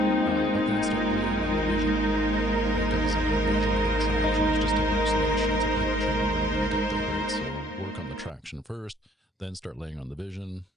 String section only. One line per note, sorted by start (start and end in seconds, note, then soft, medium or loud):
0.00 0.25 C#3 medium
0.00 7.53 G#3 medium
0.00 8.30 D#4 medium
0.00 2.03 F4 medium
0.84 8.30 A#4 medium
1.44 8.30 C5 medium
7.52 8.30 A#3 medium
7.82 8.30 F4 medium